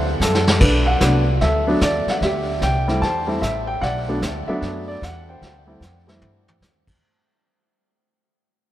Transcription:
Already playing: upright bass D2, grand piano A4 C5 F#5
0.20 upright bass F#2, grand piano A4, snare, hi-hat pedal
0.35 snare
0.47 snare
0.60 upright bass B1, grand piano D4 B4, brush sweep, kick, snare, crash
0.86 grand piano F#5
1.00 upright bass C2, grand piano F#3 A3 B3 D4, kick, snare, hi-hat pedal
1.41 upright bass D2, grand piano A4 E5, brush sweep, kick, snare
1.67 grand piano F#3 A3 B3 D4
1.81 upright bass D#2, grand piano D5, kick, snare, hi-hat pedal
2.06 grand piano F#5, muted upright bass stroke, snare
2.21 upright bass D2, grand piano G4 E5, brush sweep, kick, snare
2.61 upright bass C2, grand piano G5, kick, snare, hi-hat pedal
2.88 grand piano G3 A3 C4 E4, snare
3.01 upright bass E2, grand piano C5 A5, brush sweep, kick, snare
3.27 grand piano G3 A3 C4 E4
3.42 upright bass A1, grand piano E5, kick, snare, hi-hat pedal
3.67 grand piano G5
3.81 upright bass B1, grand piano D5 F#5, brush sweep, kick, snare
4.08 grand piano F#3 A3 B3 D4
4.22 upright bass D2, kick, snare, hi-hat pedal
4.47 grand piano F#3 A3 B3 D4 E5, muted upright bass stroke
4.62 upright bass F#2, brush sweep, kick, snare
4.88 grand piano D5
5.02 upright bass E2, grand piano F#5, kick, snare, hi-hat pedal
5.29 grand piano C5 G5
5.41 upright bass D2, brush sweep, kick, snare
5.67 grand piano G3 A3 C4 E4
5.81 upright bass F2, snare, hi-hat pedal
6.07 grand piano G3 A3 C4 E4, snare
6.21 upright bass G2, floor tom
6.48 floor tom
6.61 upright bass D#2, snare, hi-hat pedal
6.87 kick, crash

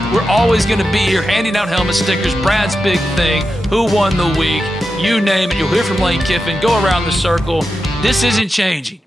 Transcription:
Already playing: picked electric bass A#1, overdriven electric guitar A#2
0.03 high tom
0.14 picked electric bass G1, overdriven electric guitar G2, mid tom
0.37 picked electric bass F1, overdriven electric guitar F2, floor tom
0.49 floor tom
0.60 picked electric bass G1, overdriven electric guitar G2, lead electric guitar G4, kick, open hi-hat
0.85 lead electric guitar A4
1.07 picked electric bass G1, overdriven electric guitar G2, lead electric guitar B4, snare, open hi-hat
1.31 lead electric guitar D5
1.54 open hi-hat
1.77 picked electric bass G2, overdriven electric guitar G3, lead electric guitar B4, kick
2.01 snare, open hi-hat
2.24 picked electric bass C2, overdriven electric guitar C3, kick
2.47 picked electric bass G1, overdriven electric guitar G2, lead electric guitar E5, kick, open hi-hat
2.72 lead electric guitar D5
2.94 picked electric bass C#2, overdriven electric guitar C#3, lead electric guitar D5, snare, open hi-hat
3.17 picked electric bass F2, overdriven electric guitar F3, kick
3.41 picked electric bass G1, overdriven electric guitar G2, kick, open hi-hat
3.64 picked electric bass G1, overdriven electric guitar G2, kick
3.87 picked electric bass G1, overdriven electric guitar G2, snare, open hi-hat
3.99 snare
4.11 picked electric bass D2, overdriven electric guitar D3, kick
4.34 picked electric bass G1, overdriven electric guitar G2, lead electric guitar G4, kick, open hi-hat
4.60 lead electric guitar A4
4.81 picked electric bass G1, overdriven electric guitar G2, lead electric guitar B4, snare, open hi-hat
5.04 lead electric guitar D5, snare
5.27 lead electric guitar D5, open hi-hat
5.51 picked electric bass G2, overdriven electric guitar G3, lead electric guitar B4, kick
5.75 snare, open hi-hat
5.98 picked electric bass C2, overdriven electric guitar C3, kick
6.20 picked electric bass G1, overdriven electric guitar G2, lead electric guitar D5, kick, open hi-hat
6.68 picked electric bass C#2, overdriven electric guitar C#3, snare, open hi-hat
6.91 picked electric bass F2, overdriven electric guitar F3, kick
7.14 picked electric bass G1, overdriven electric guitar G2, kick, open hi-hat
7.38 picked electric bass G1, overdriven electric guitar G2, kick
7.61 picked electric bass G1, overdriven electric guitar G2, snare, open hi-hat
7.73 snare
7.85 picked electric bass D2, overdriven electric guitar D3, kick
8.07 picked electric bass G1, overdriven electric guitar G2, lead electric guitar G4, kick, open hi-hat
8.30 lead electric guitar A4

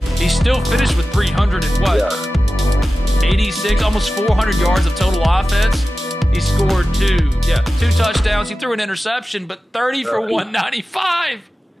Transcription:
Already playing: string section E3 B3 B4 E5
0.06 detuned saw bass E1, snare, closed hi-hat
0.17 open hi-hat
0.30 closed hi-hat
0.41 detuned saw bass E1, string section D5, kick
0.54 closed hi-hat
0.65 detuned saw bass G1, open hi-hat
0.78 closed hi-hat
0.89 kick, snare
1.03 closed hi-hat
1.14 detuned saw bass F#1, kick, open hi-hat
1.27 closed hi-hat
1.38 detuned saw bass E1, kick
1.62 detuned saw bass E1, open hi-hat
1.75 closed hi-hat
1.86 kick, snare
2.00 closed hi-hat
2.10 open hi-hat
2.24 closed hi-hat
2.35 detuned saw bass G1, kick
2.48 closed hi-hat
2.59 open hi-hat
2.72 closed hi-hat
2.83 detuned saw bass E1, kick, snare
2.96 closed hi-hat
3.07 detuned saw bass F#1, open hi-hat
3.20 closed hi-hat
3.31 detuned saw bass E1, kick
3.45 closed hi-hat
3.56 open hi-hat
3.69 detuned saw bass E1, closed hi-hat
3.80 kick, snare
3.93 snare, closed hi-hat
4.04 open hi-hat
4.17 closed hi-hat
4.28 detuned saw bass E1, kick
4.41 closed hi-hat
4.52 detuned saw bass G1, open hi-hat
4.66 closed hi-hat
4.77 kick, snare
4.90 closed hi-hat
5.01 detuned saw bass F#1, kick, open hi-hat
5.14 closed hi-hat
5.25 detuned saw bass E1, kick
5.49 detuned saw bass E1, open hi-hat
5.62 closed hi-hat
5.73 kick, snare
5.87 closed hi-hat
5.98 open hi-hat
6.11 closed hi-hat
6.22 detuned saw bass G1, kick
6.35 closed hi-hat
6.46 open hi-hat
6.59 closed hi-hat
6.70 detuned saw bass E1, kick, snare
6.83 closed hi-hat
6.94 detuned saw bass F#1, open hi-hat
7.08 closed hi-hat
7.18 detuned saw bass E1, kick
7.32 detuned saw bass E1, closed hi-hat
7.43 open hi-hat
7.56 kick, closed hi-hat
7.67 kick, snare
7.80 detuned saw bass E2, snare, closed hi-hat
7.91 open hi-hat
8.04 closed hi-hat
8.15 detuned saw bass E1, string section E3 B3 B4 E5, kick, snare

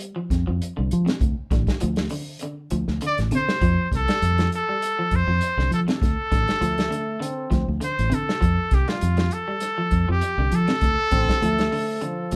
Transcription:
Already playing: clean electric guitar G3
0.00 closed hi-hat
0.16 clean electric guitar F3
0.30 fingered electric bass F2, kick, snare, closed hi-hat
0.47 fingered electric bass F2, clean electric guitar F3
0.62 closed hi-hat
0.77 fingered electric bass C2, clean electric guitar D3
0.91 fingered electric bass F3, closed hi-hat
1.06 clean electric guitar C3, snare, closed hi-hat
1.21 fingered electric bass D2, kick, closed hi-hat
1.51 fingered electric bass A1, clean electric guitar D3, kick, snare, closed hi-hat
1.67 kick, snare, closed hi-hat
1.80 fingered electric bass D2, clean electric guitar F3, closed hi-hat
1.96 snare, closed hi-hat
2.09 clean electric guitar D3, open hi-hat
2.39 clean electric guitar D3, closed hi-hat
2.70 fingered electric bass D2, clean electric guitar F3, closed hi-hat
2.88 fingered electric bass D2, snare
3.01 clean electric guitar D3, closed hi-hat
3.07 trumpet D5
3.18 fingered electric bass A1, snare, closed hi-hat
3.31 clean electric guitar C3, fingered electric bass D3, closed hi-hat
3.35 trumpet C5
3.49 snare
3.61 fingered electric bass F2, clean electric guitar F3, kick, closed hi-hat
3.92 fingered electric bass C2, kick, snare, closed hi-hat
3.97 trumpet A4
4.08 clean electric guitar G3, snare, closed hi-hat
4.22 fingered electric bass F2, closed hi-hat
4.38 clean electric guitar F3, snare, closed hi-hat
4.52 trumpet A4, closed hi-hat
4.69 clean electric guitar G3
4.82 closed hi-hat
4.99 clean electric guitar F3
5.11 fingered electric bass F2, kick, closed hi-hat
5.16 trumpet C5
5.27 fingered electric bass F2, clean electric guitar F3
5.41 closed hi-hat
5.57 fingered electric bass C2, clean electric guitar D3, snare
5.71 fingered electric bass F3, trumpet A4, closed hi-hat
5.88 clean electric guitar C3, trumpet A4, snare, closed hi-hat
6.02 fingered electric bass D2, kick, snare, closed hi-hat
6.32 fingered electric bass A1, clean electric guitar D3, kick, snare, closed hi-hat
6.48 snare, closed hi-hat
6.61 fingered electric bass D2, clean electric guitar F3, bass trombone A3, closed hi-hat
6.78 snare, closed hi-hat
6.91 clean electric guitar D3, closed hi-hat
7.20 clean electric guitar D3, bass trombone C4, closed hi-hat
7.50 fingered electric bass D2, clean electric guitar F3, kick, snare, closed hi-hat
7.68 fingered electric bass D2
7.81 clean electric guitar D3, trumpet C5, closed hi-hat
7.99 fingered electric bass A1, closed hi-hat
8.10 clean electric guitar C3, fingered electric bass D3, closed hi-hat
8.14 trumpet A4
8.29 snare
8.41 fingered electric bass F2, clean electric guitar F3, kick, closed hi-hat
8.71 fingered electric bass C2, trumpet G4, kick, snare, closed hi-hat
8.88 clean electric guitar G3, trumpet F4, snare, closed hi-hat
9.01 fingered electric bass F2, closed hi-hat
9.17 clean electric guitar F3, snare, closed hi-hat
9.31 trumpet A4, closed hi-hat
9.48 clean electric guitar G3
9.60 snare, closed hi-hat
9.78 clean electric guitar F3
9.91 fingered electric bass F2, kick, closed hi-hat
10.09 fingered electric bass F2, clean electric guitar F3, trumpet G4
10.21 closed hi-hat
10.38 fingered electric bass C2, clean electric guitar D3
10.52 fingered electric bass F3, trumpet A4, closed hi-hat
10.68 clean electric guitar C3, snare, closed hi-hat
10.81 fingered electric bass D2, kick, snare, closed hi-hat
11.11 fingered electric bass A1, clean electric guitar D3, bass trombone C4, kick, closed hi-hat
11.28 kick, snare, closed hi-hat
11.42 fingered electric bass D2, clean electric guitar F3, bass trombone A3, closed hi-hat
11.58 snare, closed hi-hat
11.72 clean electric guitar D3, open hi-hat
12.01 clean electric guitar D3, bass trombone F3, closed hi-hat
12.31 closed hi-hat

